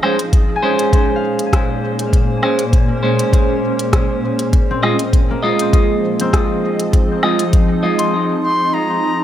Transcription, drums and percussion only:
0.03 low woodblock
0.19 closed hi-hat
0.33 kick, closed hi-hat
0.79 closed hi-hat
0.93 kick, closed hi-hat
1.39 closed hi-hat
1.53 kick, cross-stick, closed hi-hat
1.99 closed hi-hat
2.13 kick, closed hi-hat
2.43 low woodblock
2.59 closed hi-hat
2.73 kick, closed hi-hat
3.19 closed hi-hat
3.33 kick, closed hi-hat
3.79 closed hi-hat
3.93 kick, cross-stick, closed hi-hat
4.39 closed hi-hat
4.53 kick, closed hi-hat
4.83 low woodblock
4.99 closed hi-hat
5.13 kick, closed hi-hat
5.59 closed hi-hat
5.73 kick, closed hi-hat
6.20 closed hi-hat
6.33 kick, cross-stick, closed hi-hat
6.80 closed hi-hat
6.93 kick, closed hi-hat
7.23 low woodblock
7.39 closed hi-hat
7.53 kick, closed hi-hat
7.99 closed hi-hat

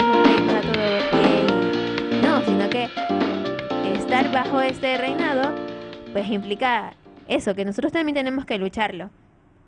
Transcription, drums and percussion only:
0.00 kick, hi-hat pedal
0.13 ride
0.24 snare, ride, high conga
0.38 kick, ride
0.48 hi-hat pedal, low conga
0.63 ride
0.74 kick, crash, muted conga
0.87 ride
0.99 snare, hi-hat pedal
1.12 snare, ride
1.24 snare, ride, muted conga, high conga
1.37 ride
1.48 kick, hi-hat pedal
1.62 ride
1.73 ride, muted conga
1.87 ride
1.98 kick, hi-hat pedal, muted conga
2.11 snare, ride
2.23 snare, ride, high conga
2.36 ride
2.47 hi-hat pedal
2.60 ride
2.71 kick, ride, muted conga
2.85 ride
2.96 snare, hi-hat pedal
3.09 ride
3.20 snare, ride, muted conga, high conga
3.34 ride
3.45 hi-hat pedal
3.59 kick, ride
3.70 ride, muted conga
3.83 ride
3.95 kick, hi-hat pedal, muted conga, high conga
4.08 snare, ride
4.20 snare, ride, high conga
4.33 kick, ride
4.45 hi-hat pedal, low conga
4.58 ride
4.69 kick, ride
4.83 ride
4.94 snare, hi-hat pedal
5.07 ride
5.19 snare, ride
5.32 ride
5.43 kick, hi-hat pedal
5.57 ride
5.68 ride
5.81 ride
5.93 kick, hi-hat pedal
6.06 ride
6.17 snare, ride
6.31 ride
6.43 hi-hat pedal
6.56 ride
6.67 kick, ride
6.81 ride
6.91 hi-hat pedal
7.05 ride
7.16 snare, ride
7.30 snare, ride
7.41 hi-hat pedal
7.54 kick, ride
7.66 snare
7.90 snare, hi-hat pedal
8.15 mid tom
8.29 kick
8.40 floor tom, hi-hat pedal
8.54 snare

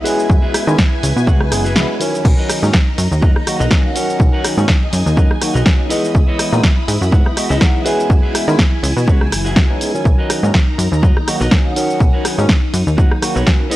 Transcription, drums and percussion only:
0.05 open hi-hat, shaker
0.19 shaker
0.30 kick, shaker
0.54 cross-stick, open hi-hat, shaker
0.68 shaker
0.78 kick, snare, shaker
1.03 open hi-hat, shaker
1.17 shaker
1.27 kick, shaker
1.41 cross-stick
1.52 cross-stick, open hi-hat, shaker
1.66 shaker
1.76 snare, shaker
2.01 open hi-hat, shaker
2.15 shaker
2.25 kick, crash, shaker
2.50 cross-stick, open hi-hat, shaker
2.64 shaker
2.73 kick, snare, shaker
2.98 open hi-hat, shaker
3.12 shaker
3.22 kick, shaker
3.36 cross-stick
3.47 cross-stick, open hi-hat, shaker
3.61 shaker
3.71 kick, snare, shaker
3.96 open hi-hat, shaker
4.10 shaker
4.20 kick, shaker
4.44 cross-stick, open hi-hat, shaker
4.58 shaker
4.68 kick, snare, shaker
4.93 open hi-hat, shaker
5.07 shaker
5.17 kick, shaker
5.31 cross-stick
5.42 cross-stick, open hi-hat, shaker
5.56 shaker
5.66 kick, snare, shaker
5.90 open hi-hat, shaker
6.04 shaker
6.15 kick, shaker
6.39 cross-stick, open hi-hat, shaker
6.53 shaker
6.63 kick, snare, shaker
6.88 open hi-hat, shaker
7.02 shaker
7.12 kick, shaker
7.26 cross-stick
7.37 cross-stick, open hi-hat, shaker
7.51 shaker
7.61 kick, snare, shaker
7.86 open hi-hat, shaker
8.00 shaker
8.10 kick, shaker
8.35 cross-stick, open hi-hat, shaker
8.49 shaker
8.59 kick, snare, shaker
8.84 open hi-hat, shaker
8.98 shaker
9.08 kick, shaker
9.21 cross-stick
9.32 cross-stick, open hi-hat, shaker
9.46 shaker
9.56 kick, snare, shaker
9.81 open hi-hat, shaker
9.95 shaker
10.05 kick, shaker
10.30 cross-stick, open hi-hat, shaker
10.44 shaker
10.54 kick, snare, shaker
10.79 open hi-hat, shaker
10.93 shaker
11.03 kick, shaker
11.17 cross-stick
11.28 cross-stick, open hi-hat, shaker
11.41 shaker
11.51 kick, snare, shaker
11.76 open hi-hat, shaker
11.90 shaker
12.00 kick, shaker
12.25 cross-stick, open hi-hat, shaker
12.39 shaker
12.49 kick, snare, shaker
12.74 open hi-hat, shaker
12.88 shaker
12.98 kick, shaker
13.11 cross-stick
13.22 cross-stick, open hi-hat, shaker
13.37 shaker
13.47 kick, snare, shaker
13.71 open hi-hat, shaker

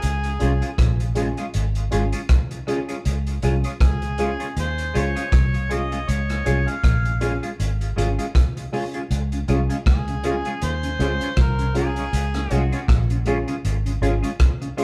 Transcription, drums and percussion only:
0.02 closed hi-hat
0.24 closed hi-hat
0.40 closed hi-hat
0.62 closed hi-hat
0.78 kick, cross-stick, closed hi-hat
1.00 closed hi-hat
1.15 closed hi-hat
1.37 closed hi-hat
1.54 closed hi-hat
1.75 closed hi-hat
1.92 closed hi-hat
2.12 closed hi-hat
2.29 kick, cross-stick, closed hi-hat
2.51 closed hi-hat
2.68 closed hi-hat
2.89 closed hi-hat
3.05 closed hi-hat
3.27 closed hi-hat
3.42 closed hi-hat
3.64 closed hi-hat
3.81 kick, cross-stick, closed hi-hat
4.02 closed hi-hat
4.18 closed hi-hat
4.40 closed hi-hat
4.57 closed hi-hat
4.78 closed hi-hat
4.95 closed hi-hat
5.16 closed hi-hat
5.32 kick, cross-stick, closed hi-hat
5.54 closed hi-hat
5.71 closed hi-hat
5.92 closed hi-hat
6.08 closed hi-hat
6.29 cross-stick, closed hi-hat
6.46 closed hi-hat
6.68 closed hi-hat
6.84 kick, cross-stick, closed hi-hat
7.05 closed hi-hat
7.21 closed hi-hat
7.43 closed hi-hat
7.60 closed hi-hat
7.81 closed hi-hat
7.98 closed hi-hat
8.19 closed hi-hat
8.35 kick, cross-stick, closed hi-hat
8.57 closed hi-hat
8.73 open hi-hat
8.94 closed hi-hat
9.11 closed hi-hat
9.32 closed hi-hat
9.48 closed hi-hat
9.70 closed hi-hat
9.86 kick, cross-stick, closed hi-hat
10.08 closed hi-hat
10.24 closed hi-hat
10.45 closed hi-hat
10.62 closed hi-hat
10.83 closed hi-hat
11.00 closed hi-hat
11.21 closed hi-hat
11.37 kick, cross-stick, closed hi-hat
11.59 closed hi-hat
11.75 closed hi-hat
11.96 closed hi-hat
12.13 closed hi-hat
12.34 cross-stick, closed hi-hat
12.51 closed hi-hat
12.72 closed hi-hat
12.88 kick, cross-stick, closed hi-hat
13.10 closed hi-hat
13.26 closed hi-hat
13.48 closed hi-hat
13.65 closed hi-hat
13.86 closed hi-hat
14.03 closed hi-hat
14.24 closed hi-hat
14.40 kick, cross-stick, closed hi-hat
14.62 closed hi-hat
14.78 closed hi-hat

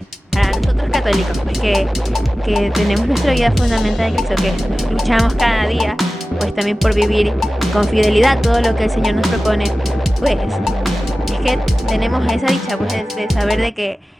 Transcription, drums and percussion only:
0.13 closed hi-hat
0.33 kick, closed hi-hat
0.43 closed hi-hat
0.53 closed hi-hat, low woodblock
0.64 kick
0.94 closed hi-hat, low woodblock
1.14 snare, closed hi-hat
1.34 closed hi-hat
1.55 closed hi-hat
1.75 closed hi-hat, low woodblock
1.95 closed hi-hat
2.05 closed hi-hat
2.15 closed hi-hat, low woodblock
2.26 kick
2.56 closed hi-hat, low woodblock
2.76 snare, closed hi-hat
2.96 closed hi-hat
3.17 snare, closed hi-hat
3.27 high tom
3.37 closed hi-hat
3.47 mid tom
3.57 kick, closed hi-hat, crash
3.68 closed hi-hat
3.78 closed hi-hat, low woodblock
4.18 closed hi-hat, low woodblock
4.38 snare, closed hi-hat
4.59 closed hi-hat
4.79 closed hi-hat
4.99 closed hi-hat, low woodblock
5.19 kick, closed hi-hat
5.30 closed hi-hat
5.40 closed hi-hat, low woodblock
5.80 closed hi-hat, low woodblock
6.00 snare, closed hi-hat
6.21 closed hi-hat
6.41 closed hi-hat
6.61 closed hi-hat
6.81 kick, closed hi-hat
6.92 closed hi-hat
7.02 closed hi-hat, low woodblock
7.42 closed hi-hat, low woodblock
7.63 snare, closed hi-hat
7.83 closed hi-hat
8.03 closed hi-hat
8.23 closed hi-hat, low woodblock
8.44 kick, closed hi-hat
8.54 closed hi-hat
8.64 closed hi-hat, low woodblock
9.05 closed hi-hat, low woodblock
9.25 snare, closed hi-hat
9.45 closed hi-hat
9.65 closed hi-hat
9.86 closed hi-hat
10.06 kick, closed hi-hat
10.16 closed hi-hat
10.26 closed hi-hat, low woodblock
10.67 closed hi-hat, low woodblock
10.87 snare, closed hi-hat
11.07 closed hi-hat
11.28 closed hi-hat
11.48 closed hi-hat, low woodblock
11.68 kick, closed hi-hat
11.78 closed hi-hat
11.88 closed hi-hat, low woodblock
12.29 closed hi-hat, low woodblock
12.49 snare, closed hi-hat
12.69 closed hi-hat
12.90 closed hi-hat
13.10 closed hi-hat
13.30 kick, closed hi-hat
13.41 closed hi-hat
13.50 closed hi-hat, low woodblock

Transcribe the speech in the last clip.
para nosotros católicos, pues que, que tenemos nuestra vida fundamental de Cristo, que luchamos cada día, pues también por vivir con fidelidad todo lo que el Señor nos propone, pues es que tenemos esa dicha pues de saber de que